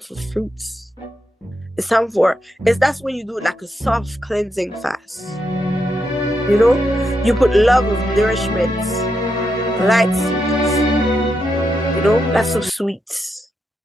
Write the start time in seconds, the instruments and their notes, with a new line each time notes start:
0.15 double bass section B1, cello section B2
1.00 viola section B3, violin section F#4 D5
1.42 double bass section F#1, cello section F#2
2.21 viola section B3, violin section F#4 D5
2.60 double bass section F#1, cello section F#2
3.41 viola section A#3, violin section E4 C#5
3.83 double bass section C#2, cello section C#2
4.70 viola section A#3, violin section E4 C#5
5.15 double bass section B1, cello section F#3, viola section F#4 B4, violin section F#4 D5
6.02 cello section D4, violin section D5
6.44 cello section C#4, violin section C#5
7.27 cello section B3, violin section B4
7.67 cello section G3, viola section E4 C#5, violin section G4 E5
8.49 cello section A3, violin section A4
8.90 cello section A#3, viola section F#4 C#5, violin section A#4 E5
9.77 cello section F#3, violin section F#4
10.20 double bass section D2, cello section D4, viola section F#4 B4, violin section D5 F#5
11.01 cello section B3, violin section B4
11.41 double bass section E2, cello section C#4, viola section G4 B4, violin section C#5 E5
12.25 cello section B3, violin section B4